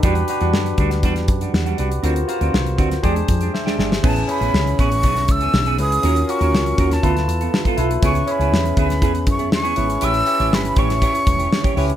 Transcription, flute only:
\new Staff \with { instrumentName = "Flute" } { \time 4/4 \key e \minor \tempo 4 = 120 r1 | r1 | \key a \major a''8 b''4 cis'''4 e'''4 dis'''8~ | dis'''8 cis'''4~ cis'''16 a''4.~ a''16 r8 |
cis'''8 b''4 b''4 cis'''8 cis'''4 | e'''4 b''8 cis'''2 r8 | }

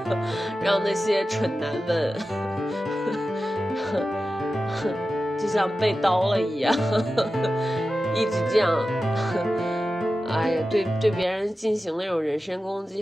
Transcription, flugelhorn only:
\new Staff \with { instrumentName = "Flugelhorn" } { \time 4/4 \key a \minor \tempo 4 = 107 f'8 a'2. r8 | g'8. b'8. a'8 a'4 g'4 | g'8 a'2. r8 | r4 a'4 c''8. c''8. b'8 |
g'8 f'2 r4. | }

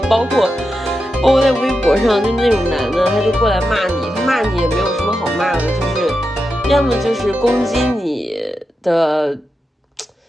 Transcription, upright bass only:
\new Staff \with { instrumentName = "Upright bass" } { \clef bass \time 4/4 \key c \minor \tempo 4 = 218 f,2 c,2 | c,2 g,,2 | c,4 f,,4 g,,4 aes,,4 | bes,,2 f,2 |
bes,,2 f,2 | bes,,2 aes,,4 bes,,4 | c,2 g,,2 | c,8 r2. r8 | }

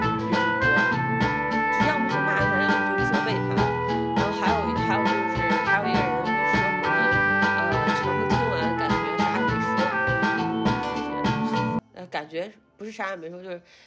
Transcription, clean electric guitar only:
\new Staff \with { instrumentName = "Clean electric guitar" } { \time 4/4 \key g \major \tempo 4 = 102 a'16 b'16 c''8 c''16 b'16 a'16 a'16 b'8 a'16 b'16 a'8 b'8 | b'16 a'16 b'16 g'16 r8 g'8 gis'16 b'16 gis'8 b'16 b'16 gis'16 b'16 | a'16 b'16 c''8 c''16 b'16 a'16 a'16 b'8 a'16 b'16 a'8 b'8 | b'16 a'16 b'16 g'16 b'8 g'8 gis'16 b'16 gis'8 b'16 r16 gis'16 b'16 |
a'16 b'16 c''8 c''16 r16 a'16 a'16 b'8 a'16 b'16 a'8 b'8 | }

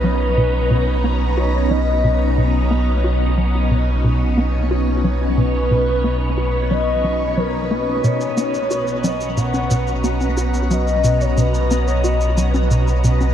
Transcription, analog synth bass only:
\new Staff \with { instrumentName = "Analog synth bass" } { \clef bass \time 4/4 \key b \major \tempo 4 = 90 fis8 b,8 b,8 b8 fis'8 fis8 b,8 b,8 | b8 fis'8 fis8 b,8 b,8 b8 fis'8 fis8 | b,8 b,8 b8 fis'8 fis8 fis8 fis8 ais8 | b,8 b8 fis'8 fis8 b,8 b,8 b8 fis'8 |
fis8 b,8 b,8 b8 fis'8 fis8 b,8 b,8 | }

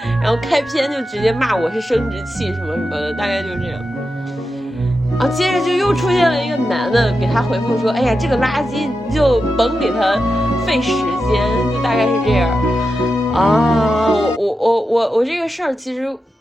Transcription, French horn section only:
\new Staff \with { instrumentName = "French horn section" } { \time 3/4 \key fis \major \tempo 4 = 164 r2. | r2. | r2. | r2. |
\key b \major r4 dis'4 cis'4 | b4. ais8 b4 | gis4. ais4. | gis2 gis4 |
r4 e'4 dis'4 | cis'4. b8 cis'4 | b4. cis'4. | b2 b4 |
\key dis \minor ais4. cis'8 dis'4 | }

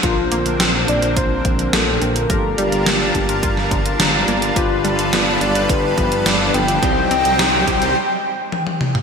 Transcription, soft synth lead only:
\new Staff \with { instrumentName = "Soft synth lead" } { \time 4/4 \key g \minor \tempo 4 = 106 f'4 r8 d''8 c''4 a'8 bes'8 | a'8 g'2 r4. | f'4 r8 d''8 b'4 d''8 g''8~ | g''2.~ g''8 r8 | }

